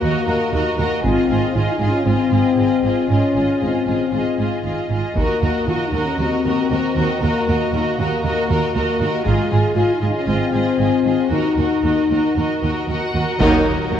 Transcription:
Already playing: A#3
0.02 D#2 F#4 A#4 D#5
0.27 D#2 F#4 A#4 D#5
0.53 D#2 F#4 A#4 D#5
0.77 D#2 F#4 A#4 D#5
1.04 G#1 G#2 C4 F4 G#4 D#5, taiko
1.29 G#1 G#2 F4 G#4 D#5
1.55 G#1 G#2 F4 G#4 D#5
1.73 D#4
1.80 G#1 G#2 F4 G#4 D#5
1.89 C#4
2.06 G#1 G#2 C4 F4 G#4 D#5
2.31 G#1 G#2 F4 G#4 D#5
2.57 G#1 G#2 F4 G#4 D#5
2.83 G#1 G#2 F4 G#4 D#5
3.09 G#1 G#2 C#4 F4 G#4 D#5
3.35 G#1 G#2 F4 G#4 D#5
3.59 G#1 G#2 C4 F4 G#4 D#5
3.86 G#1 G#2 F4 G#4 D#5
4.11 G#1 G#2 F4 G#4 D#5
4.38 G#1 G#2 F4 G#4 D#5
4.63 G#1 G#2 F4 G#4 D#5
4.90 G#1 G#2 F4 G#4 D#5
5.16 D#2 A#3 F#4 A#4 D#5, taiko
5.41 D#2 F#4 A#4 D#5
5.67 D#2 F4 F#4 A#4 D#5
5.87 D#4
5.92 D#2 F#4 A#4 D#5
6.03 C#4
6.18 D#2 C4 F#4 A#4 D#5
6.44 D#2 F#4 A#4 D#5
6.70 D#2 F#4 A#4 D#5
6.96 D#2 F#4 A#4 D#5
7.21 D#2 A#3 F#4 A#4 D#5
7.47 D#2 F#4 A#4 D#5
7.73 D#2 F#4 A#4 D#5
7.98 D#2 F#4 A#4 D#5
8.23 D#2 F#4 A#4 D#5
8.49 D#2 F#4 A#4 D#5
8.74 D#2 F#4 A#4 D#5
8.99 D#2 F#4 A#4 D#5
9.24 G#1 G#2 G#3 F4 G#4 D#5, taiko
9.51 G#1 G#2 F4 G#4 D#5
9.75 G#1 G#2 F4 G#4 D#5
9.95 D#4
10.01 G#1 G#2 F4 G#4 D#5
10.12 C#4
10.27 G#1 G#2 C4 F4 G#4 D#5
10.52 G#1 G#2 F4 G#4 D#5
10.78 G#1 G#2 F4 G#4 D#5
11.05 G#1 G#2 F4 G#4 D#5
11.30 D#2 D#4 F#4 A#4 D#5
11.57 D#2 F#4 A#4 D#5
11.83 D#2 F#4 A#4 D#5
12.09 D#2 F#4 A#4 D#5
12.35 D#2 F#4 A#4 D#5
12.62 D#2 F#4 A#4 D#5
12.86 D#2 F#4 A#4 D#5 F#5
13.13 D#2 F#4 A#4 D#5
13.39 D#2 A#2 D#3 F#3 A#3 D#4 F#4 A#4 D#5, taiko
13.65 D#2 A#3
13.90 D#2 F#3

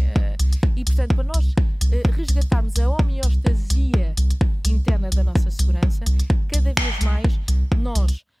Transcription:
0.16 kick
0.39 C2, closed hi-hat
0.53 closed hi-hat
0.63 kick
0.87 C2, closed hi-hat
1.10 kick
1.34 C2, closed hi-hat
1.58 kick
1.81 C2, closed hi-hat
2.05 kick
2.28 C2, closed hi-hat
2.41 closed hi-hat
2.52 kick
2.76 C2, closed hi-hat
2.99 kick
3.23 C2, closed hi-hat
3.46 kick
3.70 C2, closed hi-hat
3.94 kick
4.17 C2, closed hi-hat
4.30 closed hi-hat
4.41 kick
4.65 C2, closed hi-hat
4.88 kick
5.12 C2, closed hi-hat
5.35 kick
5.59 C2, closed hi-hat
5.83 kick
6.06 C2, closed hi-hat
6.19 closed hi-hat
6.30 kick
6.54 C2, closed hi-hat
6.77 finger snap, kick
7.01 C2, closed hi-hat
7.24 kick
7.48 C2, closed hi-hat
7.72 kick
7.95 C2, closed hi-hat
8.08 closed hi-hat

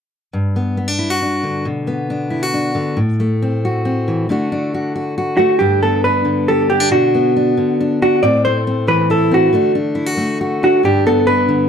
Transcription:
0.33 G2
0.56 B3
0.77 B3
0.88 D4
0.99 E4
1.10 F#4
1.22 D4
1.43 D3
1.65 B2
1.87 B3
2.10 D4
2.30 E4
2.43 F#4
2.54 D4
2.75 D3
2.97 A2
3.20 A3
3.42 C4
3.65 F#4
3.85 C4
4.08 E3
4.29 D3 A3 D4 F#4
4.52 D4
4.74 F#4
4.96 F#4
5.18 F#4
5.37 A3 F#4
5.59 G2 D4 G4
5.83 B3 A4
6.04 D4 B4
6.25 D3
6.48 G4 A4
6.70 B3 G4
6.80 D4
6.91 B2 D4 F#4
7.14 B3
7.36 D4
7.57 D3
7.81 D4
8.02 D4 F#4
8.23 A2 C4 D5
8.45 A3 C5
8.67 C4
8.87 E3 B4
9.10 E4 A4
9.31 C4 F#4
9.53 D3 A3 D4
9.75 D4
9.95 E4
10.06 F#4
10.17 A3
10.41 F#4
10.63 D4 F#4
10.83 G2 D4 G4
11.06 B3 A4
11.27 D4 B4
11.48 D3

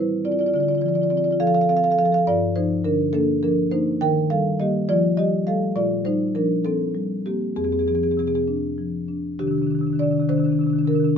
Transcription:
Already playing: A2 G3 C4 E4 C5
0.25 C4 F4 D5
0.32 F4 D5
0.39 F4 D5
0.46 F4 D5
0.54 D3 F4 D5
0.60 F4 D5
0.68 F4 D5
0.75 F4 D5
0.81 F3 D5
0.86 F4 D5
0.94 F4 D5
1.02 F4 D5
1.10 C4 F4 D5
1.17 F4 D5
1.24 F4 D5
1.31 F4 D5
1.40 F3 A4 F5
1.47 A4 F5
1.55 A4 F5
1.61 A4 F5
1.69 C4 A4 F5
1.77 A4 F5
1.83 A4 F5
1.91 A4 F5
1.98 F3 A4 F5
2.05 A4 F5
2.12 A4 F5
2.18 A4
2.27 G2 F4 D5
2.56 F3 D#4 C5
2.84 D3 D4 A#4
3.13 A#3 D4 A4
3.43 F3 D4 A#4
3.71 A#3 D#4 C5
4.01 D#3 A#4 G5
4.30 G3 A4 F5
4.60 G3 A#3 G4 D#5
4.89 F3 F4 D5
5.17 G3 G4 D#5
5.47 G3 A3 A4 F5
5.76 A#2 F4 D5
6.05 G3 D#4 C5
6.35 F3 D4 A#4
6.65 C4 A4
6.95 G3
7.26 A#3 C4 G4
7.56 F2 C4 G#4
7.64 C4 G#4
7.72 C4 G#4
7.79 C4 G#4
7.87 F3 C4 G#4
7.95 C4 G#4
8.03 C4 G#4
8.11 C4 G#4
8.17 C3 C4 G#4
8.27 C4 G#4
8.35 C4 G#4
8.48 D4
8.78 F3
9.08 D4
9.39 C3 D#3 D4 G4
9.47 C3 D#3 D4
9.55 D#3 D4
9.62 C3 D4
9.66 D#3
9.70 C3 D4
9.75 D#3 D4
9.81 C3 D#3
9.87 C3 D4
9.93 D#3 D4
9.99 C3 D#3 D4 D5
10.11 C3 D#3 D4
10.18 C3 D4
10.22 D#3
10.29 C3 D#3 D4 C5
10.37 C3 D#3 D4
10.44 D#3 D4
10.49 C3 D4
10.55 C3 D#3
10.61 D#3 D4
10.67 C3 D4
10.73 C3 D#3
10.79 D#3 D4
10.85 C3 D4 A#4
10.91 C3 D#3
10.95 D4
11.00 D#3
11.05 C3 D4
11.09 D#3

